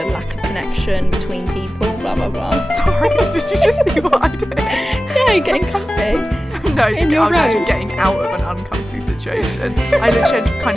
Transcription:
Already playing: resonator guitar played with a steel bar C5
0.00 snare
0.08 fingered electric bass G1, steel-string acoustic guitar G2, resonator guitar played with a steel bar B4, kick, snare
0.27 snare
0.38 resonator guitar played with a steel bar A4
0.43 steel-string acoustic guitar D3 G3 B3 G4, kick, snare, hi-hat pedal
0.61 steel-string acoustic guitar B3 G4, resonator guitar played with a steel bar G4, snare
0.70 snare
0.77 fingered electric bass D2, steel-string acoustic guitar D3, kick, snare
0.95 snare
1.11 steel-string acoustic guitar D3 G3 B3 G4, kick, snare, hi-hat pedal
1.29 steel-string acoustic guitar B3 G4, snare
1.39 snare
1.46 fingered electric bass F1, steel-string acoustic guitar F2, resonator guitar played with a steel bar G4, kick, snare
1.65 snare
1.80 steel-string acoustic guitar F3 A3 C4 F4, resonator guitar played with a steel bar A4, kick, snare, hi-hat pedal
1.98 steel-string acoustic guitar C4 F4, resonator guitar played with a steel bar C5, snare
2.09 snare
2.16 fingered electric bass C2, steel-string acoustic guitar E2, resonator guitar played with a steel bar C5, kick, snare
2.34 resonator guitar played with a steel bar D5, snare
2.51 steel-string acoustic guitar F2, resonator guitar played with a steel bar E5, kick, snare, hi-hat pedal
2.69 resonator guitar played with a steel bar F5, snare
2.78 snare
2.86 fingered electric bass G1, steel-string acoustic guitar G2, resonator guitar played with a steel bar D5, kick, snare
3.03 snare
3.11 resonator guitar played with a steel bar E5
3.18 steel-string acoustic guitar D3 G3 B3 G4, kick, snare, hi-hat pedal
3.37 resonator guitar played with a steel bar D5, snare
3.46 snare
3.54 fingered electric bass D2, steel-string acoustic guitar A2, kick, snare
3.72 snare
3.87 steel-string acoustic guitar B2, kick, snare, hi-hat pedal
4.06 snare
4.15 snare
4.22 fingered electric bass C2, steel-string acoustic guitar C3, resonator guitar played with a steel bar G4, kick, snare
4.41 snare
4.57 steel-string acoustic guitar E3 G3 C4 E4, resonator guitar played with a steel bar A4, kick, snare, hi-hat pedal
4.74 steel-string acoustic guitar C4 E4, resonator guitar played with a steel bar C5, snare
4.85 snare
4.92 steel-string acoustic guitar G2, fingered electric bass G2, resonator guitar played with a steel bar C5, kick, snare
5.10 resonator guitar played with a steel bar D5, snare
5.26 steel-string acoustic guitar E3 G3 C4 E4, resonator guitar played with a steel bar E5, kick, snare, hi-hat pedal
5.44 steel-string acoustic guitar C4 E4, resonator guitar played with a steel bar C5, snare
5.54 snare
5.62 steel-string acoustic guitar E2, fingered electric bass E2, resonator guitar played with a steel bar B4, kick, snare
5.80 snare
5.88 resonator guitar played with a steel bar G#4
5.96 steel-string acoustic guitar D3 G#3 B3 E4, kick, snare, hi-hat pedal
6.13 steel-string acoustic guitar B3 E4, resonator guitar played with a steel bar E4, snare
6.23 snare
6.30 fingered electric bass C2, steel-string acoustic guitar F2, kick, snare
6.49 snare
6.65 fingered electric bass B1, steel-string acoustic guitar G#2, kick, snare, hi-hat pedal
6.83 snare
6.92 snare
7.00 fingered electric bass A1, steel-string acoustic guitar A2, resonator guitar played with a steel bar G4, kick, snare
7.19 snare
7.33 steel-string acoustic guitar E3 A3 C4 E4, resonator guitar played with a steel bar G#4 A4, kick, snare, hi-hat pedal
7.52 steel-string acoustic guitar C4 E4, resonator guitar played with a steel bar C5, snare
7.62 snare
7.69 fingered electric bass E1, steel-string acoustic guitar B2, kick, snare
7.88 resonator guitar played with a steel bar C5, snare
7.98 resonator guitar played with a steel bar D5
8.04 steel-string acoustic guitar A2, kick, snare, hi-hat pedal
8.22 resonator guitar played with a steel bar B4, snare
8.31 snare
8.37 fingered electric bass G1, steel-string acoustic guitar G2, kick, snare
8.57 snare
8.72 fingered electric bass G1, steel-string acoustic guitar D3 G3 B3 G4, kick, snare, hi-hat pedal
8.89 steel-string acoustic guitar B3 G4, snare
9.00 snare
9.07 fingered electric bass A1, steel-string acoustic guitar D3, kick, snare
9.26 snare
9.41 fingered electric bass B1, steel-string acoustic guitar D3 G3 B3 G4, kick, snare, hi-hat pedal
9.59 steel-string acoustic guitar B3 G4, snare
9.68 snare
9.76 fingered electric bass C2, steel-string acoustic guitar C3, pedal steel guitar G4 C5, resonator guitar played with a steel bar C5, kick, snare, crash
9.80 pedal steel guitar E5
9.94 snare
10.09 fingered electric bass D2, steel-string acoustic guitar E3 G3 C4 E4, grand piano E4 G4 C5, resonator guitar played with a steel bar D5, kick, snare, hi-hat pedal
10.29 resonator guitar played with a steel bar E5, muted fingered electric bass stroke, snare
10.45 fingered electric bass E2, steel-string acoustic guitar G2, resonator guitar played with a steel bar C5, kick, snare
10.63 resonator guitar played with a steel bar D5, snare

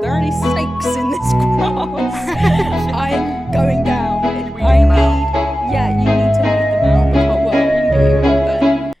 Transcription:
0.04 double bass section E1, cello section E2, flute G#5
0.43 viola section B3, violin section E4 B4, flute C#6
0.83 viola section B3, violin section E4 B4, flute B5 C#6
1.19 double bass section B1, cello section B2, flute A5
1.57 viola section B3, violin section D#4 C5, flute G#5
1.97 viola section B3, violin section D#4 C5, flute F#5
2.34 double bass section E1, cello section E2, flute G#5
2.53 flute A5
2.71 viola section B3, violin section E4 G#4, flute B5
2.78 flute G#5
3.11 viola section B3, violin section E4 G#4, flute F#5
3.47 double bass section E1, cello section E2, flute F#5
3.52 flute E5
3.85 viola section B3, violin section E4 G#4, flute G#5
4.23 viola section B3, violin section E4 G#4
4.59 double bass section C#2, cello section C#2, flute E5
4.96 viola section C#4, violin section E4 G#4, flute A5
5.33 viola section C#4, violin section E4 G#4, flute G#5
5.69 double bass section G#1, cello section G#2, flute F#5
6.06 viola section C4, violin section D#4 G#4, flute E5
6.43 viola section C4, violin section D#4 G#4, flute D#5
6.78 double bass section C#2, cello section C#3, flute E5
6.96 flute F#5
7.15 viola section C#4, violin section E4 G#4, flute E5
7.52 viola section C#4, violin section E4 G#4, flute D#5
7.87 double bass section C#2, cello section C#3, flute D#5
7.93 flute C#5
8.23 viola section C#4, violin section E4 G#4, flute F#5
8.28 flute E5
8.61 viola section C#4, violin section E4 G#4

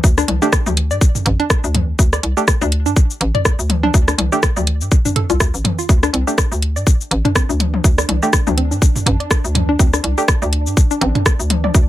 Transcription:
0.04 fm bass D2, kick, cabasa
0.18 synth arpeggio sound D4, cross-stick, cabasa
0.28 fm bass C2, closed hi-hat, high tom
0.42 synth stab A3 D4 G4, synth arpeggio sound D4, cabasa
0.52 kick, cross-stick, closed hi-hat, cabasa
0.66 fm bass D2, high tom, cabasa
0.77 closed hi-hat
0.91 fm bass G2, synth arpeggio sound D5, cabasa
1.01 kick, cabasa
1.15 mid tom, cabasa
1.26 fm bass A1, closed hi-hat, mid tom
1.40 synth arpeggio sound D4, closed hi-hat
1.50 kick, cross-stick, cabasa
1.64 fm bass D2, synth arpeggio sound D4, cabasa
1.75 closed hi-hat, mid tom, high tom
1.99 fm bass D2, kick, cabasa
2.13 synth arpeggio sound D5, cross-stick, cabasa
2.23 fm bass C2, closed hi-hat
2.37 synth stab A3 D4 G4, cabasa
2.48 kick, cross-stick, closed hi-hat, cabasa
2.61 fm bass D2, synth arpeggio sound D4, cabasa
2.72 closed hi-hat
2.86 fm bass G2, synth arpeggio sound D4, cabasa
2.96 kick, cabasa
3.10 cabasa
3.21 fm bass A1, closed hi-hat
3.35 synth arpeggio sound D5, closed hi-hat, mid tom
3.45 kick, cross-stick, cabasa
3.59 fm bass D2, cabasa
3.70 closed hi-hat, high tom
3.83 synth arpeggio sound D4, high tom
3.94 fm bass D2, kick, cabasa
4.08 synth arpeggio sound D4, cross-stick, cabasa
4.18 fm bass C2, closed hi-hat, high tom
4.32 synth stab A3 D4 G4, cabasa
4.43 kick, cross-stick, closed hi-hat, cabasa
4.56 fm bass D2, synth arpeggio sound D5, high tom, cabasa
4.67 closed hi-hat
4.81 fm bass G2, cabasa
4.91 kick, cabasa
5.05 synth arpeggio sound D4, mid tom, cabasa
5.16 synth arpeggio sound A4, closed hi-hat, mid tom
5.30 fm bass C2, synth arpeggio sound F4, closed hi-hat, cabasa
5.40 fm bass D2, kick, cross-stick, cabasa
5.54 fm bass A1, cabasa
5.65 closed hi-hat, mid tom, high tom
5.79 synth arpeggio sound F4, cabasa
5.89 fm bass D2, synth drone D4, kick, cabasa
6.03 synth arpeggio sound D4, cross-stick, cabasa
6.13 fm bass C2, synth arpeggio sound C4, closed hi-hat
6.27 synth stab A3 D4 G4, synth arpeggio sound D4, cabasa
6.38 kick, cross-stick, closed hi-hat, cabasa
6.52 fm bass D2, cabasa
6.62 closed hi-hat
6.76 fm bass G2, synth arpeggio sound D5, cabasa
6.87 kick, cabasa
7.01 cabasa
7.11 fm bass A1, closed hi-hat
7.25 synth arpeggio sound D4, closed hi-hat, mid tom
7.35 synth arpeggio sound C4, kick, cross-stick, cabasa
7.49 fm bass D2, synth arpeggio sound D4, cabasa
7.60 closed hi-hat, high tom
7.74 high tom
7.84 fm bass D2, kick, cabasa
7.98 synth arpeggio sound D5, cross-stick, cabasa
8.09 fm bass C2, closed hi-hat, high tom
8.23 synth stab A3 D4 G4, cabasa
8.33 kick, cross-stick, closed hi-hat, cabasa
8.47 fm bass D2, synth arpeggio sound D4, high tom, cabasa
8.57 synth arpeggio sound C4, closed hi-hat
8.71 fm bass G2, synth arpeggio sound D4, cabasa
8.82 kick, cabasa
8.96 mid tom, cabasa
9.06 fm bass A1, closed hi-hat, mid tom
9.20 synth arpeggio sound D5, closed hi-hat
9.31 kick, cross-stick, cabasa
9.44 fm bass D2, cabasa
9.55 closed hi-hat, mid tom, high tom
9.69 synth arpeggio sound D4
9.79 fm bass D2, synth arpeggio sound C4, kick, cabasa
9.93 synth arpeggio sound D4, cross-stick, cabasa
10.04 fm bass C2, closed hi-hat
10.18 synth stab A3 D4 G4, cabasa
10.28 kick, cross-stick, closed hi-hat, cabasa
10.42 fm bass D2, synth arpeggio sound D5, cabasa
10.53 closed hi-hat
10.66 fm bass G2, cabasa
10.77 kick, cabasa
10.91 synth arpeggio sound D4, cabasa
11.01 fm bass A1, synth arpeggio sound C4, closed hi-hat
11.15 synth arpeggio sound D4, closed hi-hat, mid tom
11.26 kick, cross-stick, cabasa
11.39 fm bass D2, cabasa
11.50 closed hi-hat, high tom
11.64 synth arpeggio sound D5, high tom
11.74 fm bass D2, kick, cabasa

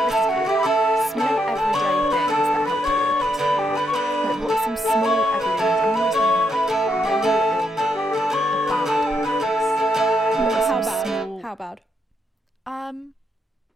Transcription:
Already playing: tin whistle B5
0.09 bouzouki A2 E3 C#4 E4, accordion A4, tin whistle A5
0.29 accordion F#4, tin whistle F#5
0.45 bouzouki A2 E3 C#4, accordion G4, tin whistle G5
0.49 bouzouki E4
0.58 accordion A4, tin whistle B5
0.63 bouzouki A2 E3 C#4 E4, tin whistle A5
1.00 bouzouki A2 E3 C#4 E4
1.17 bouzouki G2 D3 B3 D4, accordion A4, tin whistle A5
1.37 accordion G4, tin whistle G5
1.54 bouzouki G2 D3 B3 D4, accordion A4, tin whistle A5
1.73 bouzouki G2 D3 B3 D4, accordion C#5, tin whistle C#6
2.10 bouzouki G2 D3 B3 D4, accordion B4, tin whistle B5
2.27 bouzouki G2 D3 B3 D4, accordion A4
2.31 tin whistle A5
2.64 bouzouki G2 D3 B3, accordion B4, tin whistle B5
2.69 bouzouki D4
2.83 bouzouki G2 D3 B3, accordion C#5, tin whistle C#6
2.87 bouzouki D4
3.19 bouzouki G2 D3 B3, accordion B4, tin whistle B5
3.24 bouzouki D4
3.36 bouzouki G2 D3 B3, accordion B4, tin whistle B5
3.41 bouzouki D4
3.56 accordion G4, tin whistle G5
3.73 bouzouki G2, accordion B4, tin whistle B5
3.77 bouzouki D3 B3 D4
3.88 tin whistle C#6
3.92 bouzouki G2 D3 B3 D4, accordion B4, tin whistle B5
4.30 bouzouki G2 D3 B3 D4
4.47 bouzouki A2 E3 C#4, accordion A4, tin whistle A5
4.51 bouzouki E4
4.84 bouzouki A2 E3, accordion A4, tin whistle A5
4.88 bouzouki C#4 E4
5.01 bouzouki A2 E3 C#4, accordion C#5
5.05 bouzouki E4, tin whistle C#6
5.39 bouzouki A2 E3 C#4, accordion B4, tin whistle B5
5.43 bouzouki E4
5.57 bouzouki A2 E3 C#4 E4, accordion A4, tin whistle A5
5.94 bouzouki A2 E3 C#4 E4, accordion B4, tin whistle B5
6.12 bouzouki A2 E3 C#4 E4, accordion C#5, tin whistle C#6
6.50 bouzouki A2 E3 C#4 E4, accordion B4, tin whistle B5
6.67 bouzouki A2 E3 C#4 E4, accordion A4, tin whistle A5
6.86 accordion F#4, tin whistle F#5
7.03 bouzouki A2 E3 C#4 E4, accordion G4, tin whistle G5
7.21 bouzouki A2 E3 C#4 E4, accordion A4, tin whistle A5
7.59 bouzouki A2 E3 C#4 E4
7.76 bouzouki G2 D3 B3 D4, accordion A4, tin whistle A5
7.95 accordion G4, tin whistle G5
8.11 bouzouki G2 D3, accordion A4
8.16 bouzouki B3 D4, tin whistle A5
8.30 bouzouki G2 D3 B3 D4, accordion C#5, tin whistle C#6
8.66 bouzouki G2 D3 B3, accordion B4
8.71 bouzouki D4, tin whistle B5
8.84 bouzouki G2 D3 B3 D4, accordion A4, tin whistle A5
9.07 tin whistle G5
9.22 bouzouki G2 D3 B3 D4, accordion B4
9.26 tin whistle B5
9.40 bouzouki A2 E3 C#4 E4, accordion A4, tin whistle A5
9.76 bouzouki A2 E3 C#4 E4
9.94 bouzouki A2 E3 C#4 E4
10.31 bouzouki A2 E3 C#4 E4
10.50 bouzouki A2 E3 C#4 E4
10.87 bouzouki A2 E3 C#4 E4
11.05 bouzouki A2 E3 C#4 E4

